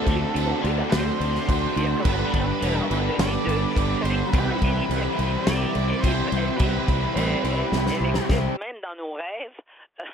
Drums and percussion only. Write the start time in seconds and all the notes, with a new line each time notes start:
0.07 kick, crash
0.36 crash
0.65 crash
0.92 snare, crash
1.21 crash
1.35 snare
1.49 kick, crash
1.77 crash
2.05 kick, crash
2.34 kick, crash
2.62 crash
2.91 crash
3.19 snare, crash
3.49 crash
3.76 kick, crash
4.05 crash
4.33 kick, crash
4.62 kick, crash
4.91 crash
5.19 crash
5.47 snare, crash
5.75 crash
6.04 kick, crash
6.32 crash
6.59 kick, crash
6.88 kick, crash
7.17 crash
7.45 crash
7.73 snare
7.87 snare
8.14 snare
8.29 kick, snare